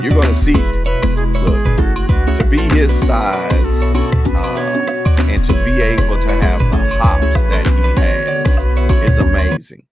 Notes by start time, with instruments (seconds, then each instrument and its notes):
Already playing: analog synth pad B2 B3 F#4, flute F#4
0.10 808-style bass D2, clean electric guitar F#4 D5, shaker
0.23 synth pluck B3 C#4 D4 F#4, clean electric guitar E4 C#5, cross-stick, clap
0.42 808-style bass D1, shaker
0.54 808-style bass E1, analog synth pad B2 G#3 E4, synth pluck G#3 B3 E4 G#4, clean electric guitar E4 B4, flute B4, kick, high agogo, shaker
0.73 shaker
0.85 clean electric guitar E4 C#5, flute B4, shaker
1.02 808-style bass E1, synth pluck G#3 B3 E4 G#4, cross-stick, high agogo, shaker
1.17 flute G#4, shaker
1.34 clean electric guitar E4 C#5, shaker
1.47 synth pluck G#3 B3 E4 G#4, flute G#4, kick, high agogo
1.65 808-style bass F#1, clean electric guitar D4 B4, mid tom, shaker
1.78 808-style bass F#1, synth pluck A3 C#4 E4 G#4, clean electric guitar C#4 A4, flute F#4, kick, shaker
1.96 high agogo, shaker
2.09 808-style bass C#2, clean electric guitar D4 B4, flute F#4, kick
2.26 synth pluck A3 C#4 E4 G#4, clean electric guitar E4 C#5, shaker
2.40 808-style bass A1, kick, cross-stick, low woodblock, shaker
2.57 clean electric guitar C#4 A4, high agogo, shaker
2.71 808-style bass B1, analog synth pad B2 B3 F#4, synth pluck B3 C#4 D4 F#4, cross-stick, clap
2.89 clean electric guitar D4 B4, shaker
3.02 synth pluck B3 C#4 D4 F#4, clean electric guitar F#4 C#5, flute B4, kick, high agogo, shaker
3.20 shaker
3.33 clean electric guitar F#4 D5, shaker
3.50 808-style bass B1, synth pluck B3 C#4 D4 F#4, clean electric guitar D4 B4, kick, cross-stick, high agogo, shaker
3.64 flute A4, shaker
3.81 clean electric guitar E4 C#5, shaker
3.94 synth pluck B3 C#4 D4 F#4, clean electric guitar E4 C#5, flute A4, high agogo
4.12 808-style bass C#2, cross-stick, mid tom, shaker
4.25 synth pluck B3 C#4 D4 F#4, flute B4, kick, shaker
4.44 high agogo, shaker
4.57 clean electric guitar D4 B4, flute C#5
4.74 synth pluck B3 C#4 D4 F#4, shaker
4.87 cross-stick, low woodblock, shaker
5.05 808-style bass D2, clean electric guitar F#4 D5, high agogo, shaker
5.18 synth pluck B3 C#4 D4 F#4, clean electric guitar E4 C#5, cross-stick, clap
5.36 808-style bass D1, shaker
5.49 808-style bass E1, analog synth pad B2 G#3 E4, synth pluck G#3 B3 E4 G#4, clean electric guitar E4 B4, flute C#5, kick, high agogo, shaker
5.68 shaker
5.80 clean electric guitar E4 C#5, shaker
5.98 808-style bass E1, synth pluck G#3 B3 E4 G#4, cross-stick, high agogo, shaker
6.12 flute B4, shaker
6.29 clean electric guitar E4 C#5, shaker
6.42 synth pluck G#3 B3 E4 G#4, flute B4, kick, high agogo
6.60 808-style bass F#1, clean electric guitar D4 B4, mid tom, shaker
6.73 808-style bass F#1, synth pluck A3 C#4 E4 G#4, clean electric guitar C#4 A4, flute C#5, kick, shaker
6.91 high agogo, shaker
7.04 808-style bass C#2, clean electric guitar D4 B4, flute C#5, kick
7.21 synth pluck A3 C#4 E4 G#4, clean electric guitar E4 C#5, shaker
7.35 808-style bass A1, flute B4, kick, cross-stick, low woodblock, shaker
7.52 clean electric guitar C#4 A4, high agogo, shaker
7.65 808-style bass B1, analog synth pad D3 B3 F#4, synth pluck B3 C#4 D4 F#4, flute B4, cross-stick, clap
7.84 clean electric guitar D4 B4, shaker
7.96 synth pluck B3 C#4 D4 F#4, clean electric guitar F#4 C#5, flute C#5, kick, high agogo, shaker
8.15 shaker
8.27 clean electric guitar F#4 D5, shaker
8.45 808-style bass B1, synth pluck B3 C#4 D4 F#4, clean electric guitar D4 B4, kick, cross-stick, high agogo, shaker
8.57 flute B4, low woodblock, shaker
8.76 clean electric guitar E4 C#5, shaker
8.89 synth pluck B3 C#4 D4 F#4, clean electric guitar E4 C#5, flute C#5, kick, open hi-hat, high agogo, shaker
9.07 808-style bass C#2, cross-stick, mid tom, shaker
9.20 808-style bass D2, synth pluck B3 C#4 D4 F#4, kick, high tom, shaker
9.38 high agogo, shaker
9.51 clean electric guitar D4 B4, mid tom, shaker